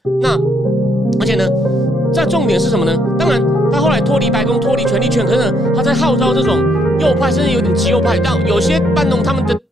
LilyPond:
<<
  \new Staff \with { instrumentName = "Grand piano" } { \time 4/4 \key c \minor \tempo 4 = 150 g'8. aes'16 bes'8 c''4. bes'8 des''8 | c''4 bes'8 c''8 bes'4. g'8 | g'8. aes'16 bes'8 c''4. bes'8 des''8 | c''4 bes'8 c''8 bes'4. g'8 |
g'8. aes'16 bes'8 c''4. bes'8 des''8 | c''4 bes'8 c''8 bes'4. aes'8 | }
  \new Staff \with { instrumentName = "Analog synth pad" } { \time 4/4 \key c \minor << { <bes g'>1~ | <bes g'>1~ | <bes g'>1~ | <bes g'>1 |
<aes f'>1~ | <aes f'>1 | } \\ { <ees c'>1~ | <ees c'>1~ | <ees c'>1~ | <ees c'>1~ |
<ees c'>1~ | <ees c'>1 | } >> }
  \new Staff \with { instrumentName = "Synth keys" } { \clef bass \time 4/4 \key c \minor c8 ees8 c8 g8 c8 bes8 c4 | c8 ees8 c8 g8 c8 bes8 c4 | c8 ees8 c8 g8 c8 bes8 c4 | c8 ees8 c8 g8 c8 bes8 c4 |
f,8 ees8 f,8 f8 f,8 aes8 f,4 | f,8 ees8 f,8 f8 f,8 aes8 f,4 | }
>>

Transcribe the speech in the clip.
那而且呢，在重点是什么呢？当然，他后来脱离白宫，脱离权力圈，可是他在号召这种右派，甚至有点极右派。但有些班农他们的